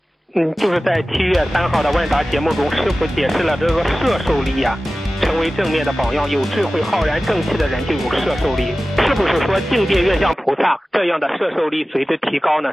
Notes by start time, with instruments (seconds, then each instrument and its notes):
0.57 snare
0.76 high tom
0.95 mid tom
1.15 floor tom
1.34 picked electric bass E1, distorted electric guitar E2 B2 E3, kick, ride
1.54 picked electric bass E1, distorted electric guitar E2 B2, ride
1.74 picked electric bass B1, distorted electric guitar B2 F#3 B3, snare, ride
1.93 picked electric bass C2, distorted electric guitar C3 G3 C4, kick, ride
2.04 snare
2.12 picked electric bass B1, distorted electric guitar B2 F#3 B3, kick, ride
2.32 picked electric bass E1, distorted electric guitar E2 B2, ride
2.51 picked electric bass E1, distorted electric guitar E2 B2 E3, snare, ride
2.70 ride
2.90 picked electric bass F#1, distorted electric guitar F#2 C#3 F#3, kick, ride
3.09 picked electric bass E1, distorted electric guitar E2 B2, ride
3.29 picked electric bass G1, distorted electric guitar G2 D3 G3, snare, ride
3.49 picked electric bass E1, distorted electric guitar E2 B2, ride
3.69 picked electric bass E1, distorted electric guitar E2 B2 E3, kick, ride
3.88 picked electric bass G1, distorted electric guitar G2 D3 G3, kick, ride
4.06 picked electric bass E1, distorted electric guitar E2 B2, snare, ride
4.17 snare
4.27 picked electric bass E1, distorted electric guitar E2 B2 E3, kick, ride
4.46 picked electric bass C2, distorted electric guitar C3 G3 C4, kick, ride
4.66 picked electric bass C2, distorted electric guitar C3 G3, ride
4.85 picked electric bass G2, distorted electric guitar G3 D4 G4, snare, ride
5.05 picked electric bass G2, distorted electric guitar G3 D4 G4, kick, ride
5.16 snare
5.25 picked electric bass G2, distorted electric guitar G3 D4 G4, kick, ride
5.44 picked electric bass C2, distorted electric guitar C3 G3, ride
5.63 picked electric bass C2, distorted electric guitar C3 G3 C4, snare, ride
5.76 snare
5.84 ride
6.02 picked electric bass G2, distorted electric guitar G3 D4 G4, kick, ride
6.24 ride
6.43 snare, ride
6.63 ride
6.81 picked electric bass A2, distorted electric guitar A3 E4 A4, snare
7.01 picked electric bass C2, distorted electric guitar C3 G3 C4, kick
7.21 picked electric bass A1, distorted electric guitar A2 E3 A3, snare
7.41 snare
7.60 picked electric bass E1, distorted electric guitar E2 B2 E3, lead electric guitar B4, kick, closed hi-hat
7.79 lead electric guitar A4, closed hi-hat
7.99 picked electric bass B1, distorted electric guitar B2 F#3 B3, lead electric guitar F#5, snare, closed hi-hat
8.18 lead electric guitar F#5, closed hi-hat
8.29 snare
8.38 picked electric bass E1, distorted electric guitar E2 B2 E3, lead electric guitar E5, kick, closed hi-hat
8.57 picked electric bass G1, distorted electric guitar G2 D3 G3, kick, closed hi-hat
8.68 lead electric guitar D5
8.78 lead electric guitar D5, snare, closed hi-hat
8.96 picked electric bass B1, distorted electric guitar B2 F#3 B3, lead electric guitar B4, kick, closed hi-hat
9.07 kick
9.16 picked electric bass C2, distorted electric guitar C3 G3 C4, lead electric guitar B4, kick, closed hi-hat
9.35 picked electric bass E1, distorted electric guitar E2 B2, closed hi-hat
9.55 picked electric bass D2, distorted electric guitar D3 A3 D4, snare, closed hi-hat
9.75 closed hi-hat
9.86 snare
9.93 picked electric bass E1, distorted electric guitar E2 B2 E3, kick, closed hi-hat
10.13 picked electric bass C2, distorted electric guitar C3 G3 C4, kick, closed hi-hat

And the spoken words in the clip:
嗯，就是在七月三号的问答节目中，师傅解释了这个摄受力呀、成为正面的榜样，有智慧、浩然正气的人就有摄受力，是不是说境界越像菩萨，这样的摄受力随之提高呢？